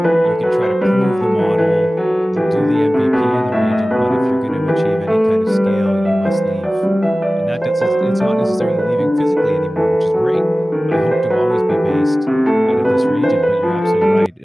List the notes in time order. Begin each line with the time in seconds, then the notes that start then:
0.04 E3 B4
0.24 A4
0.43 F#3 B4
0.62 C5
0.81 G3 B4
1.01 F#3
1.20 A4
1.39 E3
1.58 E3
1.97 F#3
2.36 E3 G4
2.55 D3
2.74 A4
2.94 C3
3.13 B2 B4
3.33 D#5
3.52 A2 E5
3.71 D#5
3.91 B2 B4
4.10 C3
4.48 D#3
4.68 E3 G4
5.07 A3 A4
5.47 G3 B4
5.66 C5
5.86 D5
6.05 E5
6.25 E3 C5
6.63 F#3 D5
6.83 G3
7.02 E3 E5
7.22 D5
7.62 C5
7.81 F#3 C5
8.01 G3
8.20 A3 D5
8.40 F#3
8.60 E3 C5
8.79 B4
8.98 D3
9.18 A4
9.37 D#3 B4
9.76 E3 A4
10.14 F#3
10.34 E3
10.72 D#3
10.91 E3 G4
11.11 C5
11.30 F#3 B4
11.50 A4
11.69 E3 G4
11.88 D3
12.27 C3
12.46 A2 A4
12.66 B2
12.85 C3 B4
13.04 D3
13.23 E3 C5
13.43 B4
13.63 F3
13.82 A4
14.01 G3 A4
14.21 F3